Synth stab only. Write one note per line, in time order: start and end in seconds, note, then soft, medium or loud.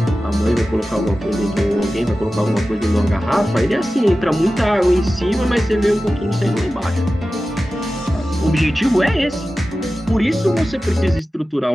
0.07 0.43 F#3 medium
0.07 0.43 C#4 medium
0.07 0.43 D4 medium
0.07 0.43 E4 loud
0.46 0.60 F#3 medium
0.46 0.60 C#4 medium
0.46 0.61 D4 medium
0.46 0.61 E4 medium
0.96 1.29 F#3 medium
0.96 1.30 C#4 medium
0.96 1.30 D4 medium
0.96 1.30 E4 medium
1.32 1.68 F#3 medium
1.32 1.68 C#4 medium
1.32 1.68 D4 medium
1.32 1.68 E4 loud
1.71 1.81 F#3 medium
1.71 1.81 C#4 medium
1.71 1.81 D4 medium
1.71 1.81 F#4 loud
2.07 2.43 A3 medium
2.07 2.43 B3 medium
2.07 2.43 C#4 medium
2.07 2.43 A4 loud
2.46 2.60 A3 medium
2.46 2.60 B3 medium
2.46 2.61 C#4 medium
2.46 2.61 G#4 medium
2.96 3.29 A3 medium
2.96 3.30 B3 medium
2.96 3.30 C#4 medium
2.96 3.30 G#4 medium
3.32 3.68 A3 medium
3.32 3.68 B3 medium
3.32 3.68 C#4 medium
3.32 3.68 A4 loud
3.71 3.81 A3 medium
3.71 3.81 B3 medium
3.71 3.81 C#4 medium
3.71 3.81 A4 loud
4.07 4.43 A3 medium
4.07 4.43 F4 medium
4.07 4.43 G4 loud
4.07 4.43 E5 medium
4.46 4.60 A3 medium
4.46 4.60 E4 medium
4.46 4.61 F4 medium
4.46 4.61 G4 medium
4.96 5.29 A3 medium
4.96 5.30 E4 medium
4.96 5.30 F4 medium
4.96 5.30 G4 medium
5.32 5.68 A3 loud
5.32 5.68 E4 medium
5.32 5.68 F4 medium
5.32 5.68 G4 loud
5.71 5.85 A3 loud
5.71 5.85 E4 medium
5.71 5.86 F4 medium
5.71 5.86 A4 loud
6.07 6.43 A#3 medium
6.07 6.43 C4 medium
6.07 6.43 D4 medium
6.07 6.43 A4 loud
6.46 6.60 A#3 medium
6.46 6.60 C4 medium
6.46 6.61 D4 medium
6.46 6.61 A4 medium
6.96 7.29 A#3 medium
6.96 7.30 C4 medium
6.96 7.30 D4 medium
6.96 7.30 A4 medium
7.32 7.68 A#3 medium
7.32 7.68 C4 medium
7.32 7.68 D4 medium
7.32 7.68 A4 loud
7.71 7.85 A#3 loud
7.71 7.85 C4 medium
7.71 7.86 D4 medium
7.71 7.86 A#4 loud
8.07 8.43 F#3 medium
8.07 8.43 C#4 medium
8.07 8.43 D4 medium
8.07 8.43 E4 loud
8.46 8.60 F#3 medium
8.46 8.60 C#4 medium
8.46 8.61 D4 medium
8.46 8.61 E4 medium
8.96 9.29 F#3 medium
8.96 9.30 C#4 medium
8.96 9.30 D4 medium
8.96 9.30 E4 medium
9.32 9.68 F#3 medium
9.32 9.68 C#4 medium
9.32 9.68 D4 medium
9.32 9.68 E4 loud
9.71 9.81 F#3 loud
9.71 9.81 C#4 medium
9.71 9.81 D4 medium
9.71 9.81 F#4 loud
10.07 10.43 A3 loud
10.07 10.43 B3 medium
10.07 10.43 C#4 medium
10.07 10.43 G#4 loud
10.46 10.60 A3 medium
10.46 10.60 B3 medium
10.46 10.61 C#4 medium
10.46 10.61 G#4 medium
10.96 11.19 A3 medium
10.96 11.19 B3 medium
10.96 11.19 C#4 medium
10.96 11.19 G#4 medium